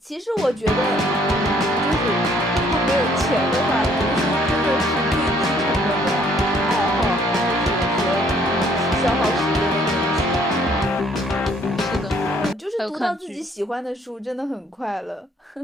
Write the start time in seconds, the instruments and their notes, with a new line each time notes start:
0.37 snare
0.67 picked electric bass G1, overdriven electric guitar G2 D3 G3 B3 D4, kick, crash
0.82 picked electric bass G1, overdriven electric guitar G2 D3 G3 B3 D4, crash
0.98 picked electric bass G1, overdriven electric guitar G2 D3 G3 B3 D4, snare, crash
1.13 picked electric bass G1, overdriven electric guitar G2 D3 G3 B3 D4, crash
1.29 picked electric bass G1, overdriven electric guitar G2 D3 G3 B3 D4, kick, crash
1.45 picked electric bass D2, overdriven electric guitar G2 D3 G3 B3 D4, kick, crash
1.60 picked electric bass F1, overdriven electric guitar G2 D3 G3 B3 D4, snare, crash
1.76 picked electric bass G1, overdriven electric guitar G2 D3 G3 B3 D4, crash
1.91 picked electric bass A#1, overdriven electric guitar A#2 F3 A#3 D4, kick, crash
2.08 picked electric bass A#1, overdriven electric guitar A#2 F3 A#3 D4, crash
2.24 picked electric bass A#1, overdriven electric guitar A#2 F3 A#3 D4, snare, crash
2.40 picked electric bass A#1, overdriven electric guitar A#2 F3 A#3 D4, crash
2.55 picked electric bass A#1, overdriven electric guitar A#2 F3 A#3 D4, kick, crash
2.72 picked electric bass A#1, overdriven electric guitar A#2 F3 A#3 D4, kick, crash
2.88 picked electric bass E1, overdriven electric guitar A#2 F3 A#3 D4, snare, crash
3.03 picked electric bass F1, overdriven electric guitar F2 C3 F3 A3 C4, crash
3.19 picked electric bass F1, overdriven electric guitar F2 C3 F3 A3 C4, kick, crash
3.35 picked electric bass F1, overdriven electric guitar F2 C3 F3 A3 C4, crash
3.51 picked electric bass F1, overdriven electric guitar F2 C3 F3 A3 C4, snare, crash
3.68 picked electric bass F1, overdriven electric guitar F2 C3 F3 A3 C4, crash
3.84 picked electric bass F1, overdriven electric guitar F2 C3 F3 A3 C4, kick, crash
3.99 picked electric bass C2, overdriven electric guitar F2 C3 F3 A3 C4, kick, crash
4.15 picked electric bass D2, overdriven electric guitar F2 C3 F3 A3 C4, snare, crash
4.31 picked electric bass D#2, overdriven electric guitar D#3 G3 A#3 D#4, crash
4.46 picked electric bass D#2, overdriven electric guitar D#3 G3 A#3 D#4, kick, crash
4.63 picked electric bass D#2, overdriven electric guitar D#3 G3 A#3 D#4, crash
4.79 picked electric bass D#2, overdriven electric guitar D#3 G3 A#3 D#4, snare, crash
4.94 picked electric bass D#2, overdriven electric guitar D#3 G3 A#3 D#4, crash
5.10 picked electric bass D#2, overdriven electric guitar D#3 G3 A#3 D#4, kick, crash
5.27 picked electric bass D#2, overdriven electric guitar D#3 G3 A#3 D#4, kick, crash
5.42 picked electric bass D#2, overdriven electric guitar D#3 G3 A#3 D#4, snare, crash
5.57 picked electric bass F2, overdriven electric guitar D#3 G3 A#3 D#4, crash
5.74 picked electric bass G1, overdriven electric guitar G2 D3 G3 B3 D4, kick, crash
5.88 picked electric bass G1, overdriven electric guitar G2 D3 G3 B3 D4, crash
6.05 picked electric bass G1, overdriven electric guitar G2 D3 G3 B3, snare, crash
6.09 overdriven electric guitar D4
6.21 picked electric bass G1, overdriven electric guitar G2 D3 G3 B3 D4, crash
6.38 picked electric bass G1, overdriven electric guitar G2 D3 G3 B3 D4, kick, crash
6.53 picked electric bass D2, overdriven electric guitar G2 D3 G3 B3 D4, kick, crash
6.69 picked electric bass F1, overdriven electric guitar G2 D3 G3 B3 D4, snare, crash
6.84 picked electric bass B1, overdriven electric guitar G2 D3 G3 B3 D4
6.88 crash
7.00 picked electric bass A#1, overdriven electric guitar A#2 F3 A#3 D4, kick, crash
7.16 picked electric bass A#1, overdriven electric guitar A#2 F3 A#3 D4, crash
7.33 picked electric bass A#1, overdriven electric guitar A#2 F3 A#3 D4, snare, crash
7.50 picked electric bass A#1, overdriven electric guitar A#2 F3 A#3 D4, crash
7.65 picked electric bass A#1, overdriven electric guitar A#2 F3 A#3 D4, kick, crash
7.82 picked electric bass A#1, overdriven electric guitar A#2 F3 A#3 D4, kick, crash
7.97 picked electric bass E1, overdriven electric guitar A#2 F3 A#3 D4, snare, crash
8.13 picked electric bass F1, overdriven electric guitar F2 C3 F3 A3 C4, crash
8.29 picked electric bass F1, overdriven electric guitar F2 C3 F3 A3 C4, kick, crash
8.45 picked electric bass F1, overdriven electric guitar F2 C3 F3 A3 C4, crash
8.61 picked electric bass F1, overdriven electric guitar F2 C3 F3 A3 C4, snare, crash
8.76 picked electric bass F1, overdriven electric guitar F2 C3 F3 A3 C4, crash
8.92 picked electric bass F1, overdriven electric guitar F2 C3 F3 A3 C4, kick, crash
9.07 picked electric bass C2, overdriven electric guitar F2 C3 F3 A3 C4, kick, crash
9.23 picked electric bass D2, overdriven electric guitar F2 C3 F3 A3 C4, snare, crash
9.38 picked electric bass D#2, overdriven electric guitar D#3 G3 A#3 D#4, crash
9.53 picked electric bass D#2, overdriven electric guitar D#3 G3 A#3 D#4, kick, crash
9.71 picked electric bass D#2, overdriven electric guitar D#3 G3 A#3 D#4, crash
9.85 picked electric bass D#2, overdriven electric guitar D#3 G3 A#3 D#4, snare, crash
10.01 picked electric bass D#2, overdriven electric guitar D#3 G3 A#3 D#4, crash
10.18 picked electric bass F1, distorted electric guitar F2 C3, overdriven electric guitar F3 A3 C4 F4, kick, crash
10.33 picked electric bass F1, distorted electric guitar F2 C3, overdriven electric guitar F3 A3 C4 F4, kick, crash
10.50 picked electric bass F1, distorted electric guitar F2 C3, overdriven electric guitar F3 A3 C4 F4, snare
10.66 picked electric bass C2, distorted electric guitar F2 C3, overdriven electric guitar F3 A3 C4 F4, floor tom
10.81 picked electric bass C2, overdriven electric guitar C3 G3 C4, kick, open hi-hat
10.99 picked electric bass C2, overdriven electric guitar C3 G3
11.14 picked electric bass C2, overdriven electric guitar C3 G3, snare, open hi-hat
11.29 picked electric bass C2, overdriven electric guitar C3 G3 C4, kick
11.46 picked electric bass C2, overdriven electric guitar C3 G3, kick, open hi-hat
11.62 picked electric bass G1, overdriven electric guitar C3 G3
11.78 picked electric bass A1, overdriven electric guitar C3 G3 C4, snare, open hi-hat
11.92 overdriven electric guitar C3 G3, kick
12.10 picked electric bass G1, overdriven electric guitar G2 D3 G3, kick, open hi-hat
12.25 picked electric bass G1, overdriven electric guitar G2 D3 G3
12.41 picked electric bass G1, overdriven electric guitar G2 D3, snare, open hi-hat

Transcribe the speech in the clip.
其实我觉得，嗯，就是如果没有钱的话，读书真的是最低成本的爱好，就是和嗯，消耗时间的东西。是的，嗯，就是读到看自己喜欢的书，真的很快乐。